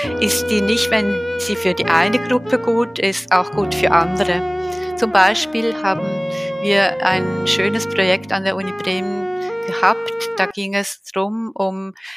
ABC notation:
X:1
M:4/4
L:1/8
Q:"Swing" 1/4=68
K:Eblyd
V:1 name="Alto saxophone"
_c3 B _A B z A | _G3 F E _d2 c | B2 z _A _G B2 A |]
V:2 name="Grand piano" clef=bass
[F,,F,_A,_CE]4 [B,,F,A,=CD]4 | [E,,E,_G,_Df]4- [E,,E,G,Df] [E,F,B,E]3 | [_A,,E,B,C_G]8 |]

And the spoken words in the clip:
ist die nicht, wenn sie für die eine Gruppe gut ist, auch gut für andere. Zum Beispiel haben wir ein schönes Projekt an der Uni Bremen gehabt. Da ging es drum um